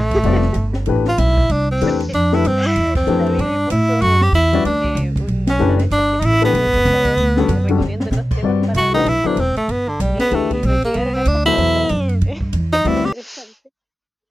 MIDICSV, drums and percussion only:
0, 0, Header, 1, 2, 480
1, 0, Start_track
1, 0, Tempo, 315457
1, 1315, Time_signature, 4, 2, 24, 8
1, 19973, End_track
2, 0, Start_track
2, 0, Title_t, "Drums"
2, 170, Note_on_c, 9, 36, 53
2, 170, Note_on_c, 9, 51, 46
2, 322, Note_off_c, 9, 36, 0
2, 322, Note_off_c, 9, 51, 0
2, 357, Note_on_c, 9, 51, 56
2, 509, Note_off_c, 9, 51, 0
2, 641, Note_on_c, 9, 38, 29
2, 793, Note_off_c, 9, 38, 0
2, 820, Note_on_c, 9, 44, 54
2, 820, Note_on_c, 9, 51, 53
2, 972, Note_off_c, 9, 44, 0
2, 972, Note_off_c, 9, 51, 0
2, 1119, Note_on_c, 9, 38, 42
2, 1271, Note_off_c, 9, 38, 0
2, 1303, Note_on_c, 9, 51, 60
2, 1455, Note_off_c, 9, 51, 0
2, 1598, Note_on_c, 9, 38, 39
2, 1750, Note_off_c, 9, 38, 0
2, 1794, Note_on_c, 9, 38, 37
2, 1797, Note_on_c, 9, 44, 70
2, 1797, Note_on_c, 9, 51, 73
2, 1946, Note_off_c, 9, 38, 0
2, 1949, Note_off_c, 9, 44, 0
2, 1949, Note_off_c, 9, 51, 0
2, 2091, Note_on_c, 9, 36, 57
2, 2244, Note_off_c, 9, 36, 0
2, 2275, Note_on_c, 9, 51, 62
2, 2427, Note_off_c, 9, 51, 0
2, 2759, Note_on_c, 9, 44, 51
2, 2759, Note_on_c, 9, 51, 57
2, 2911, Note_off_c, 9, 44, 0
2, 2911, Note_off_c, 9, 51, 0
2, 3048, Note_on_c, 9, 51, 45
2, 3200, Note_off_c, 9, 51, 0
2, 3245, Note_on_c, 9, 51, 58
2, 3397, Note_off_c, 9, 51, 0
2, 3538, Note_on_c, 9, 38, 42
2, 3690, Note_off_c, 9, 38, 0
2, 3723, Note_on_c, 9, 44, 57
2, 3723, Note_on_c, 9, 51, 69
2, 3876, Note_off_c, 9, 44, 0
2, 3876, Note_off_c, 9, 51, 0
2, 4018, Note_on_c, 9, 51, 49
2, 4170, Note_off_c, 9, 51, 0
2, 4195, Note_on_c, 9, 51, 67
2, 4347, Note_off_c, 9, 51, 0
2, 4490, Note_on_c, 9, 49, 66
2, 4493, Note_on_c, 9, 36, 74
2, 4642, Note_off_c, 9, 49, 0
2, 4645, Note_off_c, 9, 36, 0
2, 4664, Note_on_c, 9, 44, 47
2, 4816, Note_off_c, 9, 44, 0
2, 4967, Note_on_c, 9, 51, 40
2, 5119, Note_off_c, 9, 51, 0
2, 5157, Note_on_c, 9, 51, 64
2, 5310, Note_off_c, 9, 51, 0
2, 5630, Note_on_c, 9, 44, 66
2, 5630, Note_on_c, 9, 51, 68
2, 5782, Note_off_c, 9, 44, 0
2, 5782, Note_off_c, 9, 51, 0
2, 6112, Note_on_c, 9, 51, 54
2, 6264, Note_off_c, 9, 51, 0
2, 6409, Note_on_c, 9, 38, 45
2, 6561, Note_off_c, 9, 38, 0
2, 6603, Note_on_c, 9, 44, 40
2, 6603, Note_on_c, 9, 51, 60
2, 6756, Note_off_c, 9, 44, 0
2, 6756, Note_off_c, 9, 51, 0
2, 6895, Note_on_c, 9, 51, 43
2, 7047, Note_off_c, 9, 51, 0
2, 7076, Note_on_c, 9, 51, 61
2, 7229, Note_off_c, 9, 51, 0
2, 7368, Note_on_c, 9, 36, 48
2, 7520, Note_off_c, 9, 36, 0
2, 7559, Note_on_c, 9, 44, 52
2, 7559, Note_on_c, 9, 51, 72
2, 7712, Note_off_c, 9, 44, 0
2, 7712, Note_off_c, 9, 51, 0
2, 7849, Note_on_c, 9, 36, 65
2, 7865, Note_on_c, 9, 51, 47
2, 8001, Note_off_c, 9, 36, 0
2, 8017, Note_off_c, 9, 51, 0
2, 8040, Note_on_c, 9, 51, 58
2, 8192, Note_off_c, 9, 51, 0
2, 8325, Note_on_c, 9, 38, 68
2, 8328, Note_on_c, 9, 51, 60
2, 8478, Note_off_c, 9, 38, 0
2, 8481, Note_off_c, 9, 51, 0
2, 8523, Note_on_c, 9, 44, 43
2, 8675, Note_off_c, 9, 44, 0
2, 8812, Note_on_c, 9, 38, 39
2, 8815, Note_on_c, 9, 51, 49
2, 8964, Note_off_c, 9, 38, 0
2, 8967, Note_off_c, 9, 51, 0
2, 8996, Note_on_c, 9, 51, 61
2, 9148, Note_off_c, 9, 51, 0
2, 9467, Note_on_c, 9, 44, 64
2, 9467, Note_on_c, 9, 51, 84
2, 9619, Note_off_c, 9, 44, 0
2, 9619, Note_off_c, 9, 51, 0
2, 9767, Note_on_c, 9, 51, 49
2, 9919, Note_off_c, 9, 51, 0
2, 9961, Note_on_c, 9, 51, 61
2, 10113, Note_off_c, 9, 51, 0
2, 10245, Note_on_c, 9, 36, 49
2, 10251, Note_on_c, 9, 51, 41
2, 10397, Note_off_c, 9, 36, 0
2, 10403, Note_off_c, 9, 51, 0
2, 10426, Note_on_c, 9, 38, 36
2, 10429, Note_on_c, 9, 44, 45
2, 10429, Note_on_c, 9, 51, 51
2, 10578, Note_off_c, 9, 38, 0
2, 10581, Note_off_c, 9, 44, 0
2, 10581, Note_off_c, 9, 51, 0
2, 10725, Note_on_c, 9, 51, 45
2, 10726, Note_on_c, 9, 36, 53
2, 10877, Note_off_c, 9, 51, 0
2, 10878, Note_off_c, 9, 36, 0
2, 10919, Note_on_c, 9, 51, 64
2, 11071, Note_off_c, 9, 51, 0
2, 11210, Note_on_c, 9, 38, 47
2, 11362, Note_off_c, 9, 38, 0
2, 11392, Note_on_c, 9, 44, 54
2, 11392, Note_on_c, 9, 51, 74
2, 11544, Note_off_c, 9, 44, 0
2, 11544, Note_off_c, 9, 51, 0
2, 11693, Note_on_c, 9, 51, 51
2, 11845, Note_off_c, 9, 51, 0
2, 11882, Note_on_c, 9, 38, 42
2, 12035, Note_off_c, 9, 38, 0
2, 12177, Note_on_c, 9, 38, 60
2, 12329, Note_off_c, 9, 38, 0
2, 12352, Note_on_c, 9, 38, 48
2, 12355, Note_on_c, 9, 44, 53
2, 12505, Note_off_c, 9, 38, 0
2, 12508, Note_off_c, 9, 44, 0
2, 12643, Note_on_c, 9, 36, 70
2, 12647, Note_on_c, 9, 49, 70
2, 12795, Note_off_c, 9, 36, 0
2, 12799, Note_off_c, 9, 49, 0
2, 13120, Note_on_c, 9, 38, 37
2, 13272, Note_off_c, 9, 38, 0
2, 13306, Note_on_c, 9, 44, 56
2, 13306, Note_on_c, 9, 51, 65
2, 13458, Note_off_c, 9, 44, 0
2, 13458, Note_off_c, 9, 51, 0
2, 13791, Note_on_c, 9, 51, 57
2, 13943, Note_off_c, 9, 51, 0
2, 14255, Note_on_c, 9, 44, 43
2, 14255, Note_on_c, 9, 51, 52
2, 14407, Note_off_c, 9, 44, 0
2, 14407, Note_off_c, 9, 51, 0
2, 14551, Note_on_c, 9, 51, 37
2, 14703, Note_off_c, 9, 51, 0
2, 14742, Note_on_c, 9, 51, 55
2, 14894, Note_off_c, 9, 51, 0
2, 15216, Note_on_c, 9, 44, 55
2, 15216, Note_on_c, 9, 51, 67
2, 15368, Note_off_c, 9, 44, 0
2, 15368, Note_off_c, 9, 51, 0
2, 15510, Note_on_c, 9, 38, 54
2, 15513, Note_on_c, 9, 51, 47
2, 15662, Note_off_c, 9, 38, 0
2, 15665, Note_off_c, 9, 51, 0
2, 15693, Note_on_c, 9, 51, 53
2, 15845, Note_off_c, 9, 51, 0
2, 15986, Note_on_c, 9, 51, 39
2, 15987, Note_on_c, 9, 36, 43
2, 16139, Note_off_c, 9, 51, 0
2, 16140, Note_off_c, 9, 36, 0
2, 16174, Note_on_c, 9, 44, 49
2, 16174, Note_on_c, 9, 51, 58
2, 16326, Note_off_c, 9, 44, 0
2, 16326, Note_off_c, 9, 51, 0
2, 16467, Note_on_c, 9, 51, 43
2, 16619, Note_off_c, 9, 51, 0
2, 16646, Note_on_c, 9, 51, 57
2, 16798, Note_off_c, 9, 51, 0
2, 17123, Note_on_c, 9, 44, 51
2, 17123, Note_on_c, 9, 51, 67
2, 17276, Note_off_c, 9, 44, 0
2, 17276, Note_off_c, 9, 51, 0
2, 17427, Note_on_c, 9, 51, 50
2, 17579, Note_off_c, 9, 51, 0
2, 17621, Note_on_c, 9, 51, 55
2, 17773, Note_off_c, 9, 51, 0
2, 18094, Note_on_c, 9, 44, 50
2, 18094, Note_on_c, 9, 51, 56
2, 18246, Note_off_c, 9, 44, 0
2, 18246, Note_off_c, 9, 51, 0
2, 18398, Note_on_c, 9, 51, 45
2, 18550, Note_off_c, 9, 51, 0
2, 18585, Note_on_c, 9, 51, 52
2, 18737, Note_off_c, 9, 51, 0
2, 18877, Note_on_c, 9, 36, 46
2, 19029, Note_off_c, 9, 36, 0
2, 19062, Note_on_c, 9, 44, 60
2, 19062, Note_on_c, 9, 51, 71
2, 19214, Note_off_c, 9, 44, 0
2, 19214, Note_off_c, 9, 51, 0
2, 19377, Note_on_c, 9, 51, 45
2, 19529, Note_off_c, 9, 51, 0
2, 19555, Note_on_c, 9, 51, 54
2, 19707, Note_off_c, 9, 51, 0
2, 19712, Note_on_c, 9, 38, 28
2, 19864, Note_off_c, 9, 38, 0
2, 19867, Note_on_c, 9, 38, 36
2, 19973, Note_off_c, 9, 38, 0
2, 19973, End_track
0, 0, End_of_file